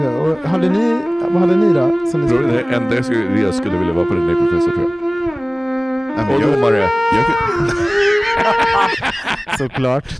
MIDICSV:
0, 0, Header, 1, 2, 480
1, 0, Start_track
1, 0, Tempo, 715990
1, 709, Time_signature, 4, 2, 24, 8
1, 5997, End_track
2, 0, Start_track
2, 0, Title_t, "Horsehead fiddle"
2, 0, Program_c, 0, 110
2, 0, Note_on_c, 0, 63, 85
2, 226, Note_off_c, 0, 63, 0
2, 230, Note_on_c, 0, 60, 82
2, 472, Note_on_c, 0, 63, 91
2, 482, Note_off_c, 0, 60, 0
2, 712, Note_on_c, 0, 65, 96
2, 722, Note_off_c, 0, 63, 0
2, 1427, Note_off_c, 0, 65, 0
2, 1431, Note_on_c, 0, 65, 80
2, 1674, Note_on_c, 0, 60, 88
2, 1684, Note_off_c, 0, 65, 0
2, 2105, Note_off_c, 0, 60, 0
2, 2109, Note_on_c, 0, 63, 58
2, 2166, Note_on_c, 0, 60, 85
2, 2176, Note_off_c, 0, 63, 0
2, 2403, Note_on_c, 0, 63, 89
2, 2413, Note_off_c, 0, 60, 0
2, 2636, Note_off_c, 0, 63, 0
2, 2650, Note_on_c, 0, 65, 97
2, 3332, Note_off_c, 0, 65, 0
2, 3366, Note_on_c, 0, 65, 89
2, 3598, Note_on_c, 0, 60, 90
2, 3608, Note_off_c, 0, 65, 0
2, 4082, Note_on_c, 0, 63, 91
2, 4092, Note_off_c, 0, 60, 0
2, 4323, Note_on_c, 0, 68, 104
2, 4333, Note_off_c, 0, 63, 0
2, 4567, Note_on_c, 0, 70, 102
2, 4577, Note_off_c, 0, 68, 0
2, 5041, Note_on_c, 0, 65, 85
2, 5051, Note_off_c, 0, 70, 0
2, 5278, Note_on_c, 0, 68, 95
2, 5288, Note_off_c, 0, 65, 0
2, 5511, Note_off_c, 0, 68, 0
2, 5515, Note_on_c, 0, 70, 97
2, 5997, Note_off_c, 0, 70, 0
2, 5997, End_track
0, 0, End_of_file